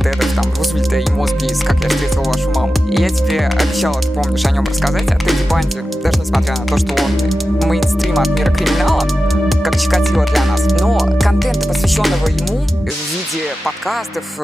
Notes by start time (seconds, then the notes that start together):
Already playing: C2 G3 D#4 C5
0.01 kick
0.13 finger snap
0.22 snare, closed hi-hat
0.43 closed hi-hat
0.55 closed hi-hat
0.64 closed hi-hat
0.85 closed hi-hat
1.06 kick, closed hi-hat
1.28 G1, finger snap
1.40 closed hi-hat
1.49 closed hi-hat
1.61 finger snap
1.70 kick
1.82 finger snap
1.91 snare, closed hi-hat
2.12 kick, closed hi-hat
2.25 closed hi-hat
2.33 closed hi-hat
2.54 C2, closed hi-hat
2.76 C2, kick, closed hi-hat
2.97 finger snap, kick
3.09 closed hi-hat
3.18 closed hi-hat
3.30 finger snap
3.39 kick
3.51 finger snap
3.60 snare, closed hi-hat
3.81 closed hi-hat
3.94 closed hi-hat
4.02 closed hi-hat
4.24 closed hi-hat
4.45 kick, closed hi-hat
4.66 G1, finger snap
4.78 closed hi-hat
4.87 closed hi-hat
4.99 finger snap
5.08 kick
5.20 finger snap
5.29 snare, closed hi-hat
5.50 G1, kick, closed hi-hat
5.62 closed hi-hat
5.71 closed hi-hat
5.92 closed hi-hat
6.05 C2
6.14 C2 D5, kick, closed hi-hat
6.35 finger snap, kick
6.47 closed hi-hat
6.56 closed hi-hat
6.68 finger snap
6.77 kick
6.89 finger snap
6.98 snare, closed hi-hat
7.19 closed hi-hat
7.31 closed hi-hat
7.40 closed hi-hat
7.62 closed hi-hat
7.83 kick, closed hi-hat
8.04 G1, finger snap
8.16 closed hi-hat
8.25 closed hi-hat
8.37 finger snap
8.46 kick
8.58 finger snap
8.67 snare, closed hi-hat
8.88 kick, closed hi-hat
9.00 closed hi-hat
9.09 closed hi-hat
9.30 C2, closed hi-hat
9.52 C2, kick, closed hi-hat
9.73 finger snap, kick
9.85 closed hi-hat
9.94 closed hi-hat
10.06 finger snap
10.15 kick
10.27 finger snap
10.36 snare, closed hi-hat
10.57 closed hi-hat
10.69 closed hi-hat
10.78 closed hi-hat
11.00 closed hi-hat
11.21 kick, closed hi-hat
11.42 G1, finger snap
11.54 closed hi-hat
11.63 closed hi-hat
11.75 finger snap
11.84 kick
11.96 finger snap
12.05 snare, closed hi-hat
12.26 kick, closed hi-hat
12.39 closed hi-hat
12.47 closed hi-hat
12.68 D#2, closed hi-hat
12.81 C2
12.90 G3 D#4 C5, downlifter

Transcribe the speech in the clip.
Тедов, там, Рузвельта и Мосби из «Как я встретил вашу маму». И я тебе обещала, ты помнишь, о нем рассказать, о Тедди Банди, даже несмотря на то, что он мейнстрим от мира криминала, да. как Чикатило для нас. Но контента, посвященного ему в виде подкастов,